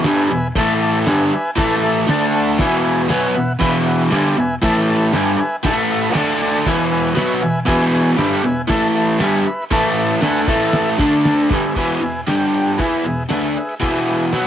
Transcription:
0.04 overdriven electric guitar G2 D3 G3, transistor combo organ B4 E5 G#5, snare, crash
0.29 overdriven electric guitar E2 B2, transistor combo organ B4 E5 G#5
0.55 overdriven electric guitar A2 E3 A3, transistor combo organ A4 E5 A5, kick, snare, crash
0.81 transistor combo organ A4 E5 A5
1.06 overdriven electric guitar G2 D3 G3, transistor combo organ B4 E5 G#5, snare, crash
1.32 transistor combo organ B4 E5 G#5, muted overdriven electric guitar stroke
1.56 overdriven electric guitar A2 E3 A3, transistor combo organ A4 E5 A5, kick, snare, crash
1.83 transistor combo organ A4 E5 A5
2.07 overdriven electric guitar D3 A3 D4, transistor combo organ A4 D5 A5, snare, crash
2.35 transistor combo organ A4 D5 A5
2.58 overdriven electric guitar E2 B2 E3, transistor combo organ B4 E5 G#5, kick, snare, crash
2.84 transistor combo organ B4 E5 G#5
3.09 overdriven electric guitar B2 F#3 B3, transistor combo organ B4 E5 G#5, snare, crash
3.34 overdriven electric guitar E2 B2, transistor combo organ B4 E5 F#5
3.59 overdriven electric guitar E2 B2 E3, transistor combo organ B4 E5 B5, kick, snare, crash
3.85 transistor combo organ B4 E5 F#5
4.10 overdriven electric guitar G2 D3 G3, transistor combo organ B4 E5 G#5, snare, crash
4.36 overdriven electric guitar E2 B2, transistor combo organ B4 E5 G#5
4.62 overdriven electric guitar A2 E3 A3, transistor combo organ A4 E5 A5, kick, snare, crash
4.89 transistor combo organ A4 E5 A5
5.12 overdriven electric guitar G2 D3 G3, transistor combo organ B4 E5 G#5, snare, crash
5.38 transistor combo organ B4 E5 G#5, muted overdriven electric guitar stroke
5.63 overdriven electric guitar A2 E3 A3, transistor combo organ A4 E5 A5, kick, snare, crash
5.91 transistor combo organ A4 E5 B5
6.13 overdriven electric guitar D3 A3 D4, transistor combo organ A4 D5, snare, crash
6.18 transistor combo organ A5
6.42 transistor combo organ A4 D5 A5
6.66 overdriven electric guitar E2 B2 E3, transistor combo organ B4 E5 G#5, kick, snare, crash
6.91 transistor combo organ B4 E5 G#5
7.15 overdriven electric guitar B2 F#3 B3, transistor combo organ B4 E5 B5, snare, crash
7.41 overdriven electric guitar E2 B2, transistor combo organ B4 E5 G#5
7.65 overdriven electric guitar E2 B2 E3, transistor combo organ B4 E5 G#5, kick, snare, crash
7.92 transistor combo organ B4 E5 G#5
8.17 overdriven electric guitar G2 D3 G3, transistor combo organ B4 E5 B5, snare, crash
8.44 overdriven electric guitar E2 B2, transistor combo organ B4 E5 G#5
8.67 overdriven electric guitar A2 E3 A3, transistor combo organ A4 E5 A5, kick, snare, crash
8.94 transistor combo organ A4 E5 A5
9.19 overdriven electric guitar G2 D3 G3, transistor combo organ B4 E5, snare, crash
9.23 transistor combo organ G#5
9.45 transistor combo organ B4 E5 B5, muted overdriven electric guitar stroke
9.71 overdriven electric guitar A2 E3 A3, transistor combo organ A4 E5 A5, kick, snare, crash
9.97 transistor combo organ A4 E5 A5
10.21 overdriven electric guitar D3 A3 D4, transistor combo organ B4 E5 G#5, snare, crash
10.47 overdriven electric guitar A2 E3 A3, transistor combo organ A4 E5 A5, kick
10.73 snare, crash
10.98 overdriven electric guitar D3 A3 D4, transistor combo organ A4 D5 A5, kick
11.25 snare, crash
11.49 overdriven electric guitar G2 D3 G3, transistor combo organ B4 E5, kick
11.54 transistor combo organ G#5
11.76 overdriven electric guitar E2 B2 E3, transistor combo organ B4 E5 G#5, kick, crash
12.01 overdriven electric guitar E2 B2, transistor combo organ B4 E5 G#5, ride
12.27 overdriven electric guitar G2 D3 G3, transistor combo organ G4 D5 G5, snare, ride
12.53 transistor combo organ G4 D5 G5, ride
12.78 overdriven electric guitar E3 B3 E4, transistor combo organ G#4 B4 E5, kick, ride
13.05 overdriven electric guitar E2 B2, transistor combo organ G#4 B4 E5, ride
13.29 overdriven electric guitar D3 A3 D4, transistor combo organ G#4 B4 E5, snare, ride
13.55 transistor combo organ G#4 B4 E5, muted overdriven electric guitar stroke, ride
13.80 overdriven electric guitar E2 B2 E3, transistor combo organ G#4 B4 E5, kick, ride
14.07 transistor combo organ G#4 B4 E5, ride
14.32 overdriven electric guitar B2 F#3 B3, transistor combo organ F#4 B4 F#5, snare, ride

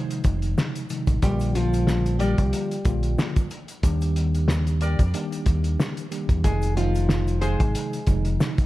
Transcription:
Already playing: tine electric piano C3 D#3 F3 G#3 D#4
0.11 closed hi-hat, shaker
0.24 fingered electric bass F1, kick, closed hi-hat, shaker
0.42 closed hi-hat, shaker
0.58 snare, shaker
0.76 closed hi-hat, shaker
0.89 tine electric piano C3 D#3 F3 G#3 D#4, closed hi-hat, shaker
1.07 fingered electric bass A1, kick, closed hi-hat, shaker
1.22 fingered electric bass A#1, tine electric piano D3 F3 G3 A#3 F4, nylon-string guitar G3 G4, kick, closed hi-hat, shaker
1.40 closed hi-hat, shaker
1.55 tine electric piano D3 F3 G3 A#3 F4, nylon-string guitar F3 F4, closed hi-hat, shaker
1.73 closed hi-hat, shaker
1.87 snare, shaker
2.06 closed hi-hat, shaker
2.19 nylon-string guitar G3 G4, horn section G4 A#4 D5, closed hi-hat, shaker
2.38 fingered electric bass C2, kick, closed hi-hat, shaker
2.53 closed hi-hat, shaker
2.71 closed hi-hat, shaker
2.85 fingered electric bass A#1, tine electric piano D3 F3 G3 A#3 F4, kick, closed hi-hat, shaker
3.03 closed hi-hat, shaker
3.19 snare, shaker
3.36 kick, closed hi-hat, shaker
3.50 closed hi-hat, shaker
3.68 closed hi-hat, shaker
3.83 fingered electric bass D#2, tine electric piano D#3 G3 A#3 D4 G4, kick, closed hi-hat, shaker
4.01 closed hi-hat, shaker
4.16 closed hi-hat, shaker
4.34 closed hi-hat, shaker
4.48 snare, shaker
4.67 closed hi-hat, shaker
4.81 horn section G4 A#4 D5, closed hi-hat, shaker
4.99 fingered electric bass F2, kick, closed hi-hat, shaker
5.14 tine electric piano D#3 G3 A#3 D4 G4, closed hi-hat, shaker
5.32 closed hi-hat, shaker
5.46 fingered electric bass D#2, kick, closed hi-hat, shaker
5.64 closed hi-hat, shaker
5.80 snare, shaker
5.97 closed hi-hat, shaker
6.11 tine electric piano D#3 G3 A#3 D4 G4, closed hi-hat, shaker
6.29 fingered electric bass E2, kick, closed hi-hat, shaker
6.44 fingered electric bass F1, tine electric piano C3 D#3 F3 G#3 D#4, nylon-string guitar G#3 G#4, kick, closed hi-hat, shaker
6.62 closed hi-hat, shaker
6.76 tine electric piano C3 D#3 F3 G#3 D#4, nylon-string guitar F3 F4, closed hi-hat, shaker
6.95 closed hi-hat, shaker
7.09 snare, shaker
7.27 closed hi-hat, shaker
7.42 nylon-string guitar G#3 G#4, horn section F4 G#4 C5, closed hi-hat, shaker
7.60 fingered electric bass G#1, kick, closed hi-hat, shaker
7.75 closed hi-hat, shaker
7.93 closed hi-hat, shaker
8.07 fingered electric bass F1, tine electric piano C3 D#3 F3 G#3 D#4, kick, closed hi-hat, shaker
8.25 closed hi-hat, shaker
8.40 snare, shaker
8.58 kick, closed hi-hat, shaker

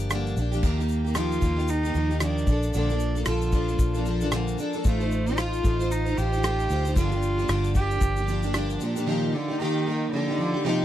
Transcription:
Already playing: fingered electric bass G1, cello G3, steel-string acoustic guitar A#3 D4 G4
0.10 steel-string acoustic guitar G2 D3 F3 A#3 D4 G4, cross-stick, shaker
0.27 shaker
0.36 fingered electric bass A#1, steel-string acoustic guitar F3 A#3 D4 G4, shaker
0.52 steel-string acoustic guitar F3 A#3 D4 G4, shaker
0.63 fingered electric bass D#2, steel-string acoustic guitar D#3 F3 A#3 D#4 G4, cello A#3, kick, crash, shaker
0.78 steel-string acoustic guitar A#3 D#4 G4, shaker
0.89 shaker
0.91 shaker
1.04 steel-string acoustic guitar A#3 D#4 G4, shaker
1.15 steel-string acoustic guitar D#3 F3 A#3, cross-stick, shaker
1.16 steel-string acoustic guitar D#4 G4, cello F4, shaker
1.32 shaker
1.41 fingered electric bass D#2, steel-string acoustic guitar F3 A#3 D#4, kick, shaker
1.43 steel-string acoustic guitar G4, shaker
1.57 steel-string acoustic guitar A#3 D#4 G4, shaker
1.68 cello D#4, shaker
1.70 shaker
1.83 steel-string acoustic guitar A#3 D#4 G4, shaker
1.93 fingered electric bass D#2, steel-string acoustic guitar F3 A#3 D#4 G4, shaker
2.09 steel-string acoustic guitar A#3 D#4 G4, shaker
2.20 steel-string acoustic guitar D#3 F3 A#3 D#4 G4, cello D4, cross-stick, shaker
2.38 shaker
2.47 fingered electric bass A#1, steel-string acoustic guitar F3 A#3 D4 A4, kick, shaker
2.63 shaker
2.73 fingered electric bass A#1, steel-string acoustic guitar A#2 D3 F3 A#3 D4 A4, cello D4, shaker
2.89 steel-string acoustic guitar F3 A#3 D4 A4, shaker
2.99 shaker
3.15 steel-string acoustic guitar F3 A#3 D4 A4, shaker
3.25 fingered electric bass A#1, steel-string acoustic guitar A#2 D3 F3 A#3 D4 A4, cello F4, cross-stick, shaker
3.42 shaker
3.52 steel-string acoustic guitar F3 A#3 D4 A4, kick, shaker
3.68 steel-string acoustic guitar F3 A#3 D4 A4, shaker
3.79 fingered electric bass A#1, kick, shaker
3.94 steel-string acoustic guitar F3 A#3 D4 A4, shaker
4.05 steel-string acoustic guitar F3 A#3 D4 A4, shaker
4.21 steel-string acoustic guitar F3 A#3 D4 A4, shaker
4.31 steel-string acoustic guitar A#2 D3 F3 A#3 D4 A4, cross-stick, shaker
4.48 shaker
4.58 steel-string acoustic guitar F3 A#3 D4 A4, shaker
4.73 steel-string acoustic guitar A#3 D4 A4, shaker
4.78 steel-string acoustic guitar F3
4.84 fingered electric bass A1, steel-string acoustic guitar A3 D#4 F4 C5, cello A3, kick, shaker
5.00 steel-string acoustic guitar D#4 F4 C5, shaker
5.11 shaker
5.26 steel-string acoustic guitar D#4 F4 C5, shaker
5.37 steel-string acoustic guitar A3 D#4 F4 C5, cello F4, cross-stick, shaker
5.53 shaker
5.63 fingered electric bass A1, steel-string acoustic guitar A3 D#4 F4 C5, kick, shaker
5.79 steel-string acoustic guitar D#4 F4 C5, shaker
5.91 cello D#4, shaker
6.06 steel-string acoustic guitar D#4 F4 C5, shaker
6.16 fingered electric bass A1, steel-string acoustic guitar A3 D#4 F4 C5, cello G4, shaker
6.32 steel-string acoustic guitar D#4 F4 C5, shaker
6.43 steel-string acoustic guitar A3 D#4 F4 C5, cross-stick, shaker
6.60 cross-stick, shaker
6.70 fingered electric bass D2, steel-string acoustic guitar A3 D#4 F4 C5, shaker
6.85 steel-string acoustic guitar F4 C5, shaker
6.87 steel-string acoustic guitar D#4, shaker
6.95 fingered electric bass G1, steel-string acoustic guitar G2 D3 F3 A#3 D4 G4, cello F4, kick, shaker
7.11 steel-string acoustic guitar F3 A#3 D4 G4, shaker
7.22 shaker
7.38 steel-string acoustic guitar F3 A#3 D4 G4, shaker
7.49 fingered electric bass G1, steel-string acoustic guitar G2 D3 F3 A#3 D4 G4, cross-stick, shaker
7.64 shaker
7.74 steel-string acoustic guitar F3 A#3 D4 G4, cello G4, kick, shaker
7.91 steel-string acoustic guitar F3 A#3 D4 G4, shaker
8.01 fingered electric bass G1, kick, shaker
8.16 steel-string acoustic guitar F3 A#3 D4 G4, shaker
8.27 steel-string acoustic guitar F3 A#3 D4 G4, shaker
8.43 steel-string acoustic guitar F3 A#3 D4 G4, shaker
8.53 steel-string acoustic guitar G2 D3 F3 A#3 D4 G4, cross-stick, shaker
8.70 shaker
8.79 cello A#2, steel-string acoustic guitar F3 A#3 D4 G4, shaker
8.95 steel-string acoustic guitar F3 A#3 D4 G4, shaker
9.06 steel-string acoustic guitar D#3 F3 A#3 D#4 G4
9.32 cello D3, steel-string acoustic guitar F3 A#3 D#4 G4
9.48 steel-string acoustic guitar A#3 D#4 G4
9.60 steel-string acoustic guitar D#3 F3 A#3 D#4 G4, cello D#3
9.86 steel-string acoustic guitar F3 A#3 D#4 G4
10.12 cello D3, steel-string acoustic guitar F3 A#3 D#4 G4
10.28 steel-string acoustic guitar A#3 D#4 G4
10.38 steel-string acoustic guitar F3 A#3 D#4 G4
10.54 steel-string acoustic guitar A#3 D#4 G4
10.64 cello C3, steel-string acoustic guitar D#3 F3 A#3 D#4 G4

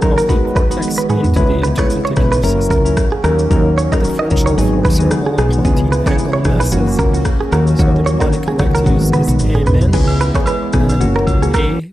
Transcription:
Already playing: analog synth pad D#3 F#3 A#3 C#4 F#4
0.02 synth keys F#3 C#4 D#4 A#4, kick, cross-stick, shaker
0.18 clean electric guitar A#4, shaker
0.28 synth keys G#3 D#4 F#4 B4, analog synth pad G#3, kick, shaker
0.56 clean electric guitar B4, kick, shaker
0.70 synth keys G#3 D#4 F#4 B4, shaker
0.82 high tom, shaker
0.98 clean electric guitar B4
1.09 synth keys G#3 D#4 F#4 B4, clean electric guitar G#4, mid tom, shaker
1.24 floor tom, shaker
1.36 fretless electric bass C#2, synth keys G#3 C#4 E4 B4, analog synth pad G#3 E4, kick, shaker
1.63 clean electric guitar B4, shaker
1.77 synth keys G#3 C#4 E4 B4, clean electric guitar C#5, kick, cross-stick, shaker
1.90 shaker
2.05 clean electric guitar C#5
2.16 fretless electric bass B1, synth keys G#3 C#4 E4 B4, kick, cross-stick, shaker
2.32 clean electric guitar B4, shaker
2.43 fretless electric bass F#1, synth keys F#3 C#4 E4 A#4, analog synth pad F#3 A#3 C#4 F#4, shaker
2.70 fretless electric bass C#2, clean electric guitar A#4, kick, shaker
2.85 synth keys F#3 C#4 E4 A#4, shaker
2.97 kick, cross-stick, shaker
3.12 clean electric guitar G#4
3.23 fretless electric bass D#2, analog synth pad D#3, synth keys F#3 C#4 D#4 A#4, clean electric guitar A#4, cross-stick, shaker
3.39 shaker
3.50 fretless electric bass D#2, synth keys F#3 C#4 D#4 A#4, kick, shaker
3.78 clean electric guitar C#5, shaker
3.92 synth keys F#3 C#4 D#4 A#4, clean electric guitar D#5, kick, cross-stick, shaker
4.04 shaker
4.19 clean electric guitar D#5
4.30 fretless electric bass C#2, synth keys F#3 C#4 D#4 A#4, kick, shaker
4.46 clean electric guitar C#5, shaker
4.57 fretless electric bass G#1, synth keys F#3 B3 D#4 G#4, analog synth pad G#3 B3, shaker
4.85 fretless electric bass D#2, clean electric guitar B4, kick, shaker
4.99 synth keys F#3 B3 D#4 G#4, shaker
5.11 cross-stick, shaker
5.26 clean electric guitar G#4
5.38 fretless electric bass B1, synth keys F#3 B3 D#4 G#4, clean electric guitar G#4, cross-stick, shaker
5.53 shaker
5.65 fretless electric bass C#2, analog synth pad C#3 E3 E4, synth keys E3 B3 C#4 G#4, kick, shaker
5.92 clean electric guitar B4, shaker
6.06 synth keys E3 B3 C#4 G#4, clean electric guitar C#5, kick, cross-stick, shaker
6.18 shaker
6.33 clean electric guitar C#5
6.45 fretless electric bass B1, synth keys E3 B3 C#4 G#4, kick, cross-stick, shaker
6.60 clean electric guitar B4, shaker
6.72 fretless electric bass F#1, synth keys E3 A#3 C#4 F#4, analog synth pad F#3 A#3 C#4 F#4, shaker
6.99 fretless electric bass C#2, clean electric guitar A#4, kick, shaker
7.13 synth keys E3 A#3 C#4 F#4, shaker
7.25 kick, cross-stick, shaker
7.41 clean electric guitar G#4
7.52 fretless electric bass D#2, synth keys D#3 A#3 C#4 F#4, analog synth pad D#3 F#3 A#3, clean electric guitar A#4, cross-stick, shaker
7.67 shaker
7.79 fretless electric bass D#2, synth keys D#3 A#3 C#4 F#4, kick, shaker
8.06 clean electric guitar C#5, shaker
8.20 synth keys D#3 A#3 C#4 F#4, clean electric guitar A#4, kick, cross-stick, shaker
8.33 shaker
8.48 clean electric guitar G#4
8.59 fretless electric bass C#2, synth keys D#3 A#3 C#4 F#4, kick, cross-stick, shaker
8.75 clean electric guitar A#4, shaker
8.86 fretless electric bass G#1, synth keys D#3 G#3 B3 F#4, analog synth pad G#3 B3, kick, high tom, shaker
9.01 high tom
9.13 clean electric guitar B4, mid tom, shaker
9.27 fretless electric bass B1, synth keys D#3 G#3 B3 F#4, mid tom, shaker
9.39 fretless electric bass G#1, mid tom, shaker
9.54 clean electric guitar G#4, mid tom
9.66 fretless electric bass B1, clean electric guitar B4, floor tom, shaker
9.81 floor tom, shaker
9.93 fretless electric bass C#2, analog synth pad C#3 E3 G#3 B3 E4, synth keys E3 B3 C#4 G#4, clean electric guitar G#4, kick, crash, shaker
10.08 high agogo
10.21 clean electric guitar B4, shaker
10.34 synth keys E3 B3 C#4 G#4, clean electric guitar C#5, kick, cross-stick, shaker
10.46 clean electric guitar B4, high agogo, shaker
10.73 fretless electric bass B1, synth keys E3 B3 C#4 G#4, kick, cross-stick, shaker
10.89 high agogo, shaker
11.00 fretless electric bass F#1, synth keys E3 A#3 C#4 F#4, analog synth pad F#3 A#3 C#4, shaker
11.16 clean electric guitar A#4
11.27 fretless electric bass C#2, kick, high agogo, shaker
11.42 synth keys E3 A#3 C#4 F#4, clean electric guitar G#4, shaker
11.54 clean electric guitar A#4, kick, cross-stick, high agogo, shaker

